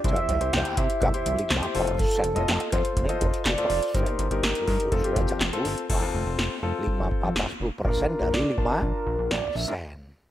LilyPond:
<<
  \new Staff \with { instrumentName = "Soft synth lead" } { \time 4/4 \key f \mixolydian \tempo 4 = 123 e''4 g''8 e''4. c''4 | a'4. c''8 c''4 d''4 | c''4 bes'4 a'4. r8 | r1 |
bes'8 bes'8 d''8 bes'8 bes'4 d''8 e''8 | }
  \new Staff \with { instrumentName = "Grand piano" } { \time 4/4 \key f \mixolydian <e' g' c''>8. <e' g' c''>8. <e' g' c''>8. <e' g' c''>8. r16 <e' g' c''>16 <f' a' c''>8~ | <f' a' c''>8 r16 <f' a' ees''>8. <f' a' c''>8. <f' a' ees''>8. r16 <f' a' c''>8. | <ees' g' bes'>8. <ees' g' bes'>8. <ees' g' bes'>8 <c' f' a'>16 <c' f' g'>8. r16 <c' f' a'>8. | <c' f' a'>16 <c' f' a'>4 r16 <c' f' a'>4.~ <c' f' a'>16 r8. |
<d' f' bes'>4~ <d' f' bes'>16 r16 <d' f' a''>4.~ <d' f' a''>16 r8 <d' f' bes'>16 | }
  \new Staff \with { instrumentName = "Analog synth bass" } { \clef bass \time 4/4 \key f \mixolydian c,16 r16 c,16 c,16 c,16 r16 c16 r16 c,16 r16 c,16 r16 c,16 r16 f,,8~ | f,,16 r16 f,,16 f,,16 f,,16 r16 f,16 r16 f,,16 r16 f,,16 r16 f,,16 r16 f,,16 r16 | g,,16 r16 g,,16 g,,16 g,,16 r16 g,16 r16 f,,16 r16 f,,16 r16 f,,16 r16 g,,16 r16 | f,,16 r16 f,,16 f,,16 f,,16 r16 f,,16 r8 f,,16 r16 f,16 f,,16 r16 f,,16 r16 |
bes,,16 bes,,16 r16 bes,,16 bes,,16 r16 bes,,16 r16 bes,,16 r16 bes,,16 bes,,16 bes,,16 r16 bes,,16 r16 | }
  \new DrumStaff \with { instrumentName = "Drums" } \drummode { \time 4/4 <hh bd>16 hh16 hh16 hh16 <hh sn>16 hh16 <hh bd>16 hh16 <hh bd>16 hh16 hh16 hh16 <hc hh sn>16 hh16 hho16 hh16 | <hh bd>16 hh16 hh16 hh16 <hh sn>16 hh16 <hh bd>16 hh16 <hh bd>16 hh16 <hh bd>16 hh16 <hc hh sn>16 hh16 hho16 hh16 | <hh bd>16 hh16 hh16 hh16 <hh sn>16 hh16 <hho bd>16 hh16 <hh bd>16 hh16 <hh bd>16 hh16 <hc hh sn>16 hh16 hho16 hh16 | <cymc bd>4 sn4 bd8 bd8 sn4 |
bd4 sn8 bd8 bd4 sn4 | }
>>